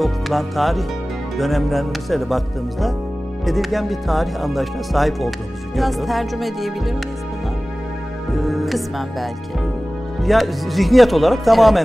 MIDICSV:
0, 0, Header, 1, 6, 480
1, 0, Start_track
1, 0, Key_signature, 5, "major"
1, 0, Tempo, 845070
1, 1583, Time_signature, 4, 2, 24, 8
1, 6681, End_track
2, 0, Start_track
2, 0, Title_t, "Analog synth pad"
2, 0, Program_c, 0, 89
2, 0, Note_on_c, 0, 47, 80
2, 0, Note_on_c, 0, 66, 75
2, 0, Note_on_c, 0, 70, 78
2, 0, Note_on_c, 0, 75, 89
2, 1561, Note_off_c, 0, 75, 0
2, 1564, Note_off_c, 0, 66, 0
2, 1564, Note_off_c, 0, 70, 0
2, 1581, Note_on_c, 0, 80, 88
2, 1582, Note_on_c, 0, 73, 79
2, 1583, Note_on_c, 0, 68, 76
2, 3240, Note_off_c, 0, 47, 0
2, 3246, Note_off_c, 0, 73, 0
2, 3266, Note_on_c, 0, 70, 74
2, 3267, Note_on_c, 0, 63, 79
2, 5399, Note_off_c, 0, 80, 0
2, 5400, Note_off_c, 0, 68, 0
2, 5403, Note_off_c, 0, 63, 0
2, 5403, Note_off_c, 0, 70, 0
2, 5428, Note_on_c, 0, 52, 75
2, 5428, Note_on_c, 0, 61, 80
2, 5428, Note_on_c, 0, 71, 75
2, 5428, Note_on_c, 0, 75, 96
2, 6681, Note_off_c, 0, 52, 0
2, 6681, Note_off_c, 0, 61, 0
2, 6681, Note_off_c, 0, 71, 0
2, 6681, Note_off_c, 0, 75, 0
2, 6681, End_track
3, 0, Start_track
3, 0, Title_t, "Nylon-string guitar"
3, 0, Program_c, 1, 24
3, 503, Note_on_c, 1, 70, 74
3, 507, Note_on_c, 1, 61, 64
3, 617, Note_off_c, 1, 70, 0
3, 619, Note_off_c, 1, 61, 0
3, 622, Note_on_c, 1, 68, 76
3, 627, Note_on_c, 1, 59, 70
3, 737, Note_off_c, 1, 68, 0
3, 739, Note_off_c, 1, 59, 0
3, 744, Note_on_c, 1, 58, 62
3, 745, Note_on_c, 1, 66, 73
3, 1441, Note_off_c, 1, 66, 0
3, 1442, Note_off_c, 1, 58, 0
3, 6681, End_track
4, 0, Start_track
4, 0, Title_t, "Tine electric piano"
4, 0, Program_c, 2, 4
4, 0, Control_c, 2, 64, 127
4, 0, Note_on_c, 2, 54, 106
4, 0, Note_on_c, 2, 59, 99
4, 0, Note_on_c, 2, 61, 104
4, 0, Note_on_c, 2, 63, 97
4, 0, Note_on_c, 2, 68, 63
4, 0, Note_on_c, 2, 70, 126
4, 6, Note_off_c, 2, 54, 0
4, 6, Note_on_c, 2, 54, 81
4, 14, Note_off_c, 2, 59, 0
4, 14, Note_on_c, 2, 59, 74
4, 21, Note_off_c, 2, 61, 0
4, 21, Note_on_c, 2, 61, 73
4, 27, Note_off_c, 2, 63, 0
4, 27, Note_on_c, 2, 63, 76
4, 35, Note_off_c, 2, 70, 0
4, 35, Note_on_c, 2, 70, 95
4, 276, Note_off_c, 2, 54, 0
4, 280, Note_off_c, 2, 59, 0
4, 284, Note_off_c, 2, 61, 0
4, 287, Note_off_c, 2, 63, 0
4, 291, Note_off_c, 2, 70, 0
4, 371, Note_on_c, 2, 54, 79
4, 377, Note_on_c, 2, 59, 74
4, 383, Note_on_c, 2, 61, 74
4, 391, Note_on_c, 2, 63, 72
4, 398, Note_off_c, 2, 68, 0
4, 398, Note_on_c, 2, 68, 80
4, 726, Note_off_c, 2, 54, 0
4, 729, Note_off_c, 2, 59, 0
4, 732, Note_off_c, 2, 61, 0
4, 736, Note_off_c, 2, 63, 0
4, 739, Note_off_c, 2, 68, 0
4, 848, Note_on_c, 2, 54, 85
4, 856, Note_on_c, 2, 59, 74
4, 863, Note_on_c, 2, 61, 78
4, 870, Note_on_c, 2, 63, 80
4, 877, Note_on_c, 2, 70, 91
4, 1379, Note_off_c, 2, 54, 0
4, 1383, Note_off_c, 2, 59, 0
4, 1386, Note_off_c, 2, 61, 0
4, 1390, Note_off_c, 2, 63, 0
4, 1393, Note_off_c, 2, 70, 0
4, 1569, Note_on_c, 2, 54, 108
4, 1576, Note_on_c, 2, 59, 102
4, 1582, Note_on_c, 2, 61, 99
4, 1590, Note_on_c, 2, 64, 96
4, 1592, Control_c, 2, 64, 0
4, 1598, Note_on_c, 2, 68, 118
4, 1706, Control_c, 2, 64, 127
4, 1838, Note_off_c, 2, 54, 0
4, 1841, Note_off_c, 2, 59, 0
4, 1844, Note_off_c, 2, 61, 0
4, 1848, Note_off_c, 2, 64, 0
4, 1852, Note_off_c, 2, 68, 0
4, 1929, Note_on_c, 2, 54, 85
4, 1936, Note_on_c, 2, 59, 76
4, 1943, Note_on_c, 2, 61, 73
4, 1951, Note_on_c, 2, 64, 74
4, 1956, Note_on_c, 2, 68, 89
4, 2198, Note_off_c, 2, 54, 0
4, 2201, Note_off_c, 2, 59, 0
4, 2205, Note_off_c, 2, 61, 0
4, 2208, Note_off_c, 2, 64, 0
4, 2211, Note_off_c, 2, 68, 0
4, 2291, Note_on_c, 2, 54, 74
4, 2297, Note_on_c, 2, 59, 71
4, 2306, Note_on_c, 2, 61, 70
4, 2313, Note_on_c, 2, 64, 72
4, 2319, Note_on_c, 2, 70, 86
4, 2646, Note_off_c, 2, 54, 0
4, 2649, Note_off_c, 2, 59, 0
4, 2653, Note_off_c, 2, 61, 0
4, 2657, Note_off_c, 2, 64, 0
4, 2660, Note_off_c, 2, 70, 0
4, 2770, Note_on_c, 2, 54, 81
4, 2777, Note_on_c, 2, 59, 80
4, 2785, Note_on_c, 2, 61, 77
4, 2792, Note_on_c, 2, 64, 76
4, 2799, Note_on_c, 2, 68, 93
4, 3249, Note_on_c, 2, 52, 93
4, 3255, Note_on_c, 2, 58, 83
4, 3256, Note_off_c, 2, 61, 0
4, 3257, Note_off_c, 2, 54, 0
4, 3260, Note_off_c, 2, 59, 0
4, 3263, Note_on_c, 2, 61, 80
4, 3267, Note_off_c, 2, 64, 0
4, 3269, Control_c, 2, 64, 0
4, 3271, Note_off_c, 2, 68, 0
4, 3271, Note_on_c, 2, 63, 80
4, 3277, Note_on_c, 2, 67, 83
4, 3307, Note_off_c, 2, 67, 0
4, 3314, Note_on_c, 2, 68, 99
4, 3386, Control_c, 2, 64, 127
4, 3736, Note_off_c, 2, 52, 0
4, 3739, Note_off_c, 2, 58, 0
4, 3743, Note_off_c, 2, 61, 0
4, 3747, Note_off_c, 2, 63, 0
4, 3769, Note_off_c, 2, 68, 0
4, 3849, Note_on_c, 2, 52, 85
4, 3857, Note_on_c, 2, 58, 74
4, 3863, Note_on_c, 2, 61, 75
4, 3871, Note_on_c, 2, 63, 77
4, 3878, Note_on_c, 2, 68, 92
4, 4118, Note_off_c, 2, 52, 0
4, 4122, Note_off_c, 2, 58, 0
4, 4125, Note_off_c, 2, 61, 0
4, 4129, Note_off_c, 2, 63, 0
4, 4132, Note_off_c, 2, 68, 0
4, 4210, Note_on_c, 2, 52, 74
4, 4217, Note_on_c, 2, 58, 68
4, 4224, Note_on_c, 2, 61, 69
4, 4231, Note_on_c, 2, 63, 72
4, 4238, Note_on_c, 2, 67, 68
4, 4268, Note_off_c, 2, 67, 0
4, 4275, Note_on_c, 2, 68, 87
4, 4566, Note_off_c, 2, 52, 0
4, 4569, Note_off_c, 2, 58, 0
4, 4572, Note_off_c, 2, 61, 0
4, 4576, Note_off_c, 2, 63, 0
4, 4598, Note_off_c, 2, 68, 0
4, 4690, Note_on_c, 2, 52, 85
4, 4697, Note_on_c, 2, 58, 77
4, 4705, Note_on_c, 2, 61, 75
4, 4712, Note_on_c, 2, 63, 77
4, 4718, Note_on_c, 2, 66, 71
4, 4747, Note_off_c, 2, 66, 0
4, 4755, Note_on_c, 2, 68, 91
4, 5220, Note_off_c, 2, 52, 0
4, 5224, Note_off_c, 2, 58, 0
4, 5227, Note_off_c, 2, 61, 0
4, 5231, Note_off_c, 2, 63, 0
4, 5252, Note_off_c, 2, 68, 0
4, 5411, Note_on_c, 2, 52, 111
4, 5417, Note_on_c, 2, 59, 100
4, 5425, Note_on_c, 2, 61, 99
4, 5431, Control_c, 2, 64, 0
4, 5432, Note_on_c, 2, 63, 98
4, 5438, Note_on_c, 2, 68, 118
4, 5527, Control_c, 2, 64, 127
4, 5678, Note_off_c, 2, 52, 0
4, 5682, Note_off_c, 2, 59, 0
4, 5686, Note_off_c, 2, 61, 0
4, 5689, Note_off_c, 2, 63, 0
4, 5692, Note_off_c, 2, 68, 0
4, 5769, Note_on_c, 2, 52, 78
4, 5776, Note_on_c, 2, 59, 76
4, 5783, Note_on_c, 2, 61, 76
4, 5790, Note_on_c, 2, 63, 78
4, 5798, Note_on_c, 2, 71, 93
4, 6038, Note_off_c, 2, 52, 0
4, 6041, Note_off_c, 2, 59, 0
4, 6045, Note_off_c, 2, 61, 0
4, 6048, Note_off_c, 2, 63, 0
4, 6052, Note_off_c, 2, 71, 0
4, 6130, Note_on_c, 2, 52, 80
4, 6137, Note_on_c, 2, 59, 70
4, 6144, Note_on_c, 2, 61, 76
4, 6151, Note_on_c, 2, 63, 72
4, 6158, Note_on_c, 2, 71, 86
4, 6485, Note_off_c, 2, 52, 0
4, 6489, Note_off_c, 2, 59, 0
4, 6492, Note_off_c, 2, 61, 0
4, 6496, Note_off_c, 2, 63, 0
4, 6499, Note_off_c, 2, 71, 0
4, 6609, Note_on_c, 2, 52, 89
4, 6618, Note_on_c, 2, 59, 74
4, 6624, Note_on_c, 2, 61, 77
4, 6632, Note_on_c, 2, 63, 79
4, 6638, Note_on_c, 2, 68, 99
4, 6681, Note_off_c, 2, 52, 0
4, 6681, Note_off_c, 2, 59, 0
4, 6681, Note_off_c, 2, 61, 0
4, 6681, Note_off_c, 2, 63, 0
4, 6681, Note_off_c, 2, 68, 0
4, 6681, End_track
5, 0, Start_track
5, 0, Title_t, "808-style bass"
5, 0, Program_c, 3, 38
5, 24, Note_on_c, 3, 42, 102
5, 369, Note_off_c, 3, 42, 0
5, 384, Note_on_c, 3, 35, 96
5, 844, Note_off_c, 3, 35, 0
5, 864, Note_on_c, 3, 35, 94
5, 1224, Note_on_c, 3, 37, 90
5, 1233, Note_off_c, 3, 35, 0
5, 1338, Note_off_c, 3, 37, 0
5, 1346, Note_on_c, 3, 35, 98
5, 1575, Note_off_c, 3, 35, 0
5, 1583, Note_on_c, 3, 35, 109
5, 1929, Note_off_c, 3, 35, 0
5, 1944, Note_on_c, 3, 35, 98
5, 2289, Note_off_c, 3, 35, 0
5, 2304, Note_on_c, 3, 35, 96
5, 2764, Note_off_c, 3, 35, 0
5, 2786, Note_on_c, 3, 35, 93
5, 3245, Note_off_c, 3, 35, 0
5, 3265, Note_on_c, 3, 35, 101
5, 3610, Note_off_c, 3, 35, 0
5, 3864, Note_on_c, 3, 35, 101
5, 4209, Note_off_c, 3, 35, 0
5, 4224, Note_on_c, 3, 35, 93
5, 4684, Note_off_c, 3, 35, 0
5, 4705, Note_on_c, 3, 42, 95
5, 5401, Note_off_c, 3, 42, 0
5, 5424, Note_on_c, 3, 35, 101
5, 5769, Note_off_c, 3, 35, 0
5, 5784, Note_on_c, 3, 42, 100
5, 6129, Note_off_c, 3, 42, 0
5, 6144, Note_on_c, 3, 35, 95
5, 6604, Note_off_c, 3, 35, 0
5, 6624, Note_on_c, 3, 35, 95
5, 6681, Note_off_c, 3, 35, 0
5, 6681, End_track
6, 0, Start_track
6, 0, Title_t, "Drums"
6, 22, Note_on_c, 9, 36, 92
6, 79, Note_off_c, 9, 36, 0
6, 148, Note_on_c, 9, 26, 115
6, 205, Note_off_c, 9, 26, 0
6, 382, Note_on_c, 9, 36, 88
6, 439, Note_off_c, 9, 36, 0
6, 863, Note_on_c, 9, 36, 89
6, 920, Note_off_c, 9, 36, 0
6, 1107, Note_on_c, 9, 26, 107
6, 1164, Note_off_c, 9, 26, 0
6, 1344, Note_on_c, 9, 36, 84
6, 1401, Note_off_c, 9, 36, 0
6, 1583, Note_on_c, 9, 36, 107
6, 1639, Note_off_c, 9, 36, 0
6, 1943, Note_on_c, 9, 36, 90
6, 2000, Note_off_c, 9, 36, 0
6, 2068, Note_on_c, 9, 26, 112
6, 2124, Note_off_c, 9, 26, 0
6, 2303, Note_on_c, 9, 36, 97
6, 2359, Note_off_c, 9, 36, 0
6, 2784, Note_on_c, 9, 36, 86
6, 2841, Note_off_c, 9, 36, 0
6, 3029, Note_on_c, 9, 26, 97
6, 3086, Note_off_c, 9, 26, 0
6, 3264, Note_on_c, 9, 36, 98
6, 3321, Note_off_c, 9, 36, 0
6, 3864, Note_on_c, 9, 36, 93
6, 3921, Note_off_c, 9, 36, 0
6, 3990, Note_on_c, 9, 26, 113
6, 4047, Note_off_c, 9, 26, 0
6, 4224, Note_on_c, 9, 36, 89
6, 4280, Note_off_c, 9, 36, 0
6, 4704, Note_on_c, 9, 36, 87
6, 4761, Note_off_c, 9, 36, 0
6, 4950, Note_on_c, 9, 26, 101
6, 5007, Note_off_c, 9, 26, 0
6, 5423, Note_on_c, 9, 36, 116
6, 5480, Note_off_c, 9, 36, 0
6, 5783, Note_on_c, 9, 36, 91
6, 5840, Note_off_c, 9, 36, 0
6, 5909, Note_on_c, 9, 26, 111
6, 5965, Note_off_c, 9, 26, 0
6, 6143, Note_on_c, 9, 36, 91
6, 6200, Note_off_c, 9, 36, 0
6, 6623, Note_on_c, 9, 36, 85
6, 6680, Note_off_c, 9, 36, 0
6, 6681, End_track
0, 0, End_of_file